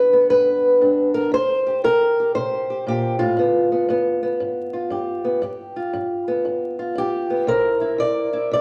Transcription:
Already playing: G2 D3 B3 D4 B4
0.13 B3
0.30 G2 B4
0.81 G2 D4
1.14 A#4
1.32 C3 C5
1.67 G4
1.84 C3 A#4
2.20 G4
2.35 C3 C5
2.70 G4
2.87 A#2 G4
3.19 A2 F4
3.37 G2 B3
3.72 B3
3.89 G2 B3
4.23 B3
4.40 G2
4.73 F4
4.90 G2 G4
5.25 B3
5.42 G2 G4
5.76 F4
5.93 G2
6.28 B3
6.45 G2
6.79 F4
6.95 G2 G4
7.30 B3
7.47 C3 C4 E4 A#4
7.81 E4
7.98 C3 D5
8.33 E4
8.51 C3 D5

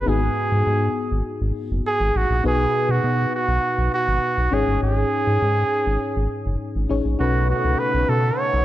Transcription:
0.06 G#1 G#2 B3 D#4 F#4 G#4
0.52 G#2
0.67 G#2
1.11 G#1
1.41 G#1
1.71 F#1
1.87 G#4
2.00 G#1
2.15 A1 F#4
2.30 A#1
2.44 B1 B2 B3 D#4 F#4 G#4 B4
2.89 B2 F#4
3.04 B2
3.35 F#4
3.48 B1
3.78 B1
3.94 F#4
4.08 G#1
4.37 B1
4.51 G#1 G#2 C#4 D#4 G#4 C#5
4.68 G1
4.82 G#1 G#4
5.27 G#2
5.42 G#2
5.86 G#1
6.16 G#1
6.46 F#1
6.76 G#1
6.89 A1 C#4 D#4 G#4 C#5
7.05 A#1
7.19 B1 B2 C#3 A3 B3 C#4 D#4 F#4 A4 B4
7.50 F#4
7.64 C#2
7.79 B4
7.94 B1
8.09 B2 A4
8.39 C#5
8.54 B1

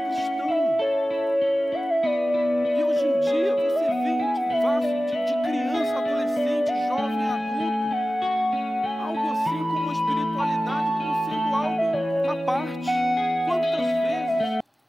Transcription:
Already playing: A3 C#4 E4 A4 F#5
0.17 C#4
0.48 E4 E5
0.79 A4 C#5
1.10 E4
1.41 C#4
1.72 E4 F#5
1.90 E5
2.03 B3 D5
2.34 E4
2.65 B3
2.96 E4 C#5
3.27 G#4
3.58 E4
3.76 E5
3.88 B3 F#5
4.19 E4 G#5
4.37 F#5
4.50 B3 E5
4.81 D4 D5
5.12 B3 E5
5.44 D4 F#5
5.74 G#4 E5
6.05 D4
6.36 B3 D5
6.67 D4 F#5
6.97 A3 G#5
7.29 C#4
7.60 A3
7.91 C#4 F#5
8.22 F#4
8.52 C#4
8.83 A3 G#5
9.14 C#4 A5
9.46 E3 B5
9.76 C#4
10.07 A3
10.38 C#4 A5
10.69 F#4
11.00 C#4
11.31 A3
11.62 C#4 F#5
11.78 E5
11.93 E3 C#5
12.24 C#4
12.55 B3
12.86 C#4 F#5
13.17 G#4
13.48 B3 E5
13.63 C#4
13.78 B3 E5
14.09 C#4 F#5
14.28 E5
14.40 A3 F#5

